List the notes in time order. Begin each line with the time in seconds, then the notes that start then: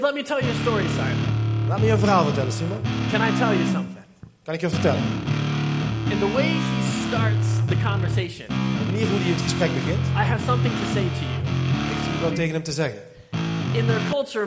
0.42 D2 A2 D3
1.24 D2 A2
1.78 D2 A2
2.03 C3 G3
2.31 D2 A2
2.84 D2 A2
3.11 C3 G3 C4
4.73 G2 D3
5.00 D2 A2
5.27 D2 A2 D3
5.82 D2 A2
6.07 D3 A3
6.36 C3 G3 C4
6.88 D2 A2
7.16 D2 A2
7.68 D2 A2
8.50 C3 G3
8.76 D2 A2
9.03 F2 C3 F3
9.85 F2 C3
10.39 F2 C3
10.65 D2 A2
10.93 F2 C3
11.46 F2 C3
11.72 D2 A2 D3
13.34 A2 E3
13.62 F2 C3
13.89 F2 C3 F3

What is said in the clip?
Let me tell you a story, Simon. Laat me je een verhaal vertellen, Simon. Can I tell you something? Kan ik je vertellen? And the way he starts the conversation, De manier hoe hij het gesprek begint, I have something to say to you. heeft hij wat tegen hem te zeggen. In their culture